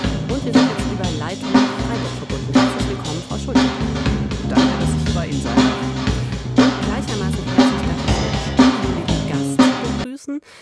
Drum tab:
CC |----------------|----------------|----------------|----------------|
HH |x-x-x-x-x-x-x-x-|x-x-x-x-x-x-x-o-|x-x-x-x-x-x-x-x-|x-x-x-x-x-x-x-o-|
SD |----o------oo--o|----o-------o--o|----o------oo--o|----o------oo--o|
BD |o-o---o-o-----o-|--o---o-------o-|o-o---o-o-------|o-o---o---o---o-|

CC |x---------------|
HH |--x-x-x-x-x-x-x-|
SD |----o-------o--o|
BD |o-o---o-o-------|